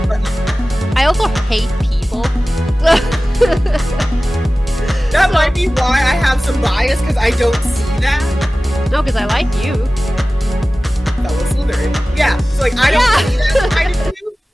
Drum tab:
CC |----------------|----------------|----------------|----------------|
RD |----------------|----------------|----------------|----------------|
HH |xxoxxxoxxxoxxxox|xxoxxxoxxxoxxxox|xxoxxxoxxxoxxxox|xxoxxxoxxxoxxxox|
CP |--x-x-------x---|----x-------x---|--x-x-------x---|----x-------x---|
CG |-----o----------|---o-o----------|-----o----------|---o-o----------|
BD |o---o---o---o---|o-o-o---o---o---|o---o---o---o---|o-o-o---o---o---|

CC |----------------|----------------|----------------|x---------------|
RD |----------------|----------------|----------------|x-x-x-x-x-x-x-x-|
HH |xxoxxxoxxxoxxxox|xxoxxxoxxxoxxxox|xxoxxxoxxxoxxxox|xxoxxxoxxxoxxxox|
CP |--x-x-------x---|----x-------x---|--x-x-----x-x---|----x-------x---|
CG |-----o----------|---o-o----------|-----o----------|---o-o----------|
BD |o---o---o---o---|o-o-o---o---o---|o-o-o---o---o---|o-o-o---o---o---|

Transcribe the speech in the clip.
but- I also hate people. So that So- might be why I have some bias because I don't see that. no, because I like you. fellow Slytherin. Yeah, so like I don't Yeah. see that side of you.